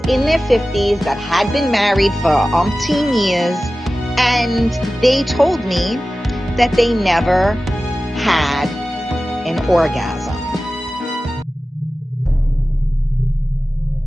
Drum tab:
CC |x---------------|----------------|----------------|
SD |----o-------o---|----o-------o---|----o-------o---|
FT |o--o--o-o--o---o|o--o--o----o---o|o--o--o----o---o|
BD |o-------o-------|o-------o-o-----|o-------o-------|